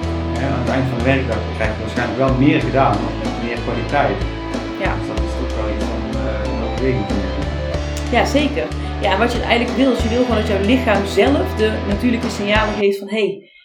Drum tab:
CC |----------------|----------------|----------------|x-------------x-|
RD |x-x-x-x-x-x-x-x-|x-x-x-x-x-x-x-x-|x-x-x-x-x-x-x-x-|--x-x-x-x-x-x---|
SD |----o-------o---|----o-------o---|-o--o-------o---|----o-------o---|
BD |----------o---o-|----------o---o-|o---------o---o-|o---------o---o-|

CC |--------------x-|
RD |--x-x-x-x-x-x---|
SD |-o--o-------o---|
BD |----------o---o-|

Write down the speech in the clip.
eh, aan het eind van de werkdag krijg je waarschijnlijk wel meer gedaan of met meer kwaliteit. ja. Dus dat is toch wel iets om eh, in overweging te nemen. Ja. Ja, zeker. Ja, en wat je eigenlijk wil, is je wil gewoon dat jouw lichaam zelf de natuurlijke signalen geeft van hé, hey,